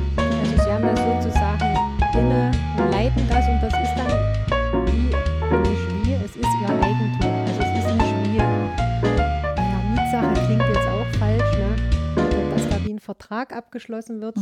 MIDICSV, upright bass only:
0, 0, Header, 1, 3, 480
1, 0, Start_track
1, 0, Key_signature, -6, "minor"
1, 0, Tempo, 391389
1, 699, Time_signature, 4, 2, 24, 8
1, 15790, End_track
2, 0, Start_track
2, 0, Title_t, "Upright bass"
2, 0, Program_c, 0, 32
2, 0, Note_on_c, 0, 37, 65
2, 203, Note_off_c, 0, 37, 0
2, 210, Note_on_c, 0, 39, 73
2, 680, Note_off_c, 0, 39, 0
2, 699, Note_on_c, 0, 44, 72
2, 1165, Note_off_c, 0, 44, 0
2, 1174, Note_on_c, 0, 41, 76
2, 1642, Note_off_c, 0, 41, 0
2, 1657, Note_on_c, 0, 39, 75
2, 2124, Note_off_c, 0, 39, 0
2, 2136, Note_on_c, 0, 37, 82
2, 2603, Note_off_c, 0, 37, 0
2, 2615, Note_on_c, 0, 35, 72
2, 3081, Note_off_c, 0, 35, 0
2, 3096, Note_on_c, 0, 39, 77
2, 3561, Note_off_c, 0, 39, 0
2, 3575, Note_on_c, 0, 35, 70
2, 4040, Note_off_c, 0, 35, 0
2, 4063, Note_on_c, 0, 37, 83
2, 4524, Note_off_c, 0, 37, 0
2, 4533, Note_on_c, 0, 39, 72
2, 4998, Note_off_c, 0, 39, 0
2, 5015, Note_on_c, 0, 32, 81
2, 5475, Note_off_c, 0, 32, 0
2, 5482, Note_on_c, 0, 34, 69
2, 5951, Note_off_c, 0, 34, 0
2, 5964, Note_on_c, 0, 37, 82
2, 6431, Note_off_c, 0, 37, 0
2, 6439, Note_on_c, 0, 39, 75
2, 6908, Note_off_c, 0, 39, 0
2, 6917, Note_on_c, 0, 41, 75
2, 7387, Note_off_c, 0, 41, 0
2, 7398, Note_on_c, 0, 42, 71
2, 7685, Note_off_c, 0, 42, 0
2, 7878, Note_on_c, 0, 46, 78
2, 8346, Note_off_c, 0, 46, 0
2, 8362, Note_on_c, 0, 47, 66
2, 8828, Note_off_c, 0, 47, 0
2, 8834, Note_on_c, 0, 45, 70
2, 9304, Note_off_c, 0, 45, 0
2, 9320, Note_on_c, 0, 42, 72
2, 9787, Note_off_c, 0, 42, 0
2, 9803, Note_on_c, 0, 44, 79
2, 10268, Note_off_c, 0, 44, 0
2, 10283, Note_on_c, 0, 46, 72
2, 10441, Note_off_c, 0, 46, 0
2, 10441, Note_on_c, 0, 44, 44
2, 10599, Note_off_c, 0, 44, 0
2, 10606, Note_on_c, 0, 41, 59
2, 10754, Note_off_c, 0, 41, 0
2, 10763, Note_on_c, 0, 34, 76
2, 11229, Note_off_c, 0, 34, 0
2, 11242, Note_on_c, 0, 38, 69
2, 11709, Note_off_c, 0, 38, 0
2, 11726, Note_on_c, 0, 34, 80
2, 12192, Note_off_c, 0, 34, 0
2, 12212, Note_on_c, 0, 39, 76
2, 12676, Note_off_c, 0, 39, 0
2, 12687, Note_on_c, 0, 35, 80
2, 13154, Note_off_c, 0, 35, 0
2, 13164, Note_on_c, 0, 34, 68
2, 13634, Note_off_c, 0, 34, 0
2, 13653, Note_on_c, 0, 32, 82
2, 14120, Note_off_c, 0, 32, 0
2, 14135, Note_on_c, 0, 34, 76
2, 14602, Note_off_c, 0, 34, 0
2, 14615, Note_on_c, 0, 39, 78
2, 15083, Note_off_c, 0, 39, 0
2, 15097, Note_on_c, 0, 38, 79
2, 15565, Note_off_c, 0, 38, 0
2, 15577, Note_on_c, 0, 41, 77
2, 15790, Note_off_c, 0, 41, 0
2, 15790, End_track
3, 0, Start_track
3, 0, Title_t, "Muted upright bass strokes"
3, 7693, Note_on_c, 9, 29, 36
3, 7816, Note_off_c, 9, 29, 0
3, 15790, End_track
0, 0, End_of_file